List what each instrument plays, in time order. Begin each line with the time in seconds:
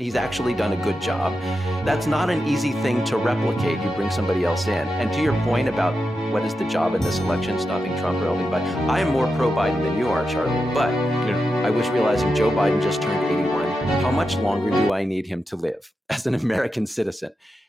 0.11 double bass section F#1, cello section F#2, viola section C#4, violin section F#4 A#4
0.33 viola section C#4, violin section F#4 A#4
0.54 cello section F#2, viola section C#4, violin section F#4 A#4
0.76 viola section C#4, violin section F#4 A#4
0.98 cello section F#2, viola section C#4, violin section F#4 A#4
1.20 viola section C#4, violin section F#4 A#4
1.41 cello section F#2, viola section C#4, violin section F#4 A#4
1.63 viola section C#4, violin section F#4 A#4
1.83 double bass section A1, cello section A2, viola section C#4, violin section E4 A4
2.05 viola section C#4, violin section E4 A4
2.27 cello section A2, viola section C#4, violin section E4 A4
2.49 viola section C#4, violin section E4 A4
2.71 cello section A2, viola section C#4, violin section E4 A4
2.92 viola section C#4, violin section E4 A4
3.14 cello section A2, viola section C#4, violin section E4 A4
3.35 viola section C#4, violin section E4 A4
3.56 double bass section F#1, cello section F#2, viola section C#4, violin section F#4 A#4
3.76 viola section C#4, violin section F#4 A#4
3.98 cello section F#2, viola section C#4, violin section F#4 A#4
4.19 viola section C#4, violin section F#4 A#4
4.40 cello section F#2, viola section C#4, violin section F#4 A#4
4.62 viola section C#4, violin section F#4 A#4
4.83 cello section F#2, viola section C#4, violin section F#4 A#4
5.05 viola section C#4, violin section F#4 A#4
5.27 double bass section A1, cello section A2, viola section C#4, violin section E4 A4
5.49 viola section C#4, violin section E4 A4
5.70 cello section A2, viola section C#4, violin section E4 A4
5.92 viola section C#4, violin section E4 A4
6.14 cello section A2, viola section C#4, violin section E4 A4
6.36 viola section C#4, violin section E4 A4
6.57 cello section A2, viola section C#4, violin section E4 A4
6.79 viola section C#4, violin section E4 A4
6.98 double bass section F#1, harp F#2, timpani F#2, cello section F#2, french horn section A#3 F#4, viola section C#4, violin section A#4, triangle
7.04 violin section F#4
7.21 harp C#4, viola section C#4, violin section F#4 A#4
7.42 cello section F#2, viola section C#4, violin section A#4, harp A#4
7.48 violin section F#4
7.65 viola section C#4, violin section F#4 A#4, harp C#5
7.86 cello section F#2, harp C#3, viola section C#4, violin section F#4 A#4
8.09 harp C#4, viola section C#4, violin section F#4 A#4
8.30 cello section F#2, viola section C#4, violin section F#4 A#4, harp A#4
8.51 viola section C#4, violin section F#4 A#4, harp C#5
8.72 cello section D#2, double bass section D#2, harp D#3, viola section D#4, french horn section G4, violin section G4 A#4
8.94 harp D#4, viola section D#4, violin section G4 A#4
9.16 cello section D#2, viola section D#4, violin section G4 A#4, harp A#4
9.37 viola section D#4, violin section G4 A#4, harp D#5
9.58 cello section D#2, harp A#3, viola section D#4, violin section G4 A#4
9.78 harp D#4, viola section D#4, violin section G4 A#4
10.01 cello section D#2, viola section D#4, violin section G4 A#4, harp A#4
10.23 viola section D#4, violin section G4 A#4, harp D#5
10.44 double bass section B1, cello section B2, harp B2, french horn section D4 F#4, viola section D4, violin section F#4 B4
10.65 harp D4, viola section D4, violin section F#4 B4
10.86 cello section B2, viola section D4, violin section F#4 B4, harp B4
11.08 viola section D4, violin section F#4 B4, harp D5
11.30 cello section B2, harp F#3, viola section D4, violin section F#4 B4
11.51 harp D4, viola section D4, violin section F#4 B4
11.72 cello section B2, viola section D4, violin section F#4 B4, harp B4
11.93 viola section D4, violin section F#4 B4, harp D5
12.15 double bass section D2, harp D3, cello section D3, french horn section A3, viola section D4, violin section F#4 A4
12.36 harp D4, viola section D4, violin section F#4 A4
12.57 cello section D3, viola section D4, violin section F#4 A4, harp A4
12.78 viola section D4, violin section F#4 A4, harp D5
13.00 cello section D3, harp A3, viola section D4, violin section F#4 A4
13.22 harp D4, viola section D4, violin section F#4 A4
13.43 cello section D3, viola section D4, violin section F#4 A4, harp A4
13.64 viola section D4, violin section F#4 A4, harp D5
13.85 double bass section F#1, cello section F#2, harp F#2, french horn section A#3 F#4, viola section C#4, violin section F#4 A#4
14.08 cello section F#2, violin section A#3, harp C#4, viola section C#4
14.29 cello section F#2, viola section C#4, violin section C#4, harp A#4
14.51 harp C#5
14.71 cello section F#2, harp C#3, viola section C#4, violin section F#4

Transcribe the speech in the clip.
He's actually done a good job. That's not an easy thing to replicate. You bring somebody else in. And to your point about what is the job in this election, stopping Trump or helping Biden, I am more pro Biden than you are, Charlie. But yeah. I was realizing Joe Biden just turned 81. How much longer do I need him to live as an American citizen?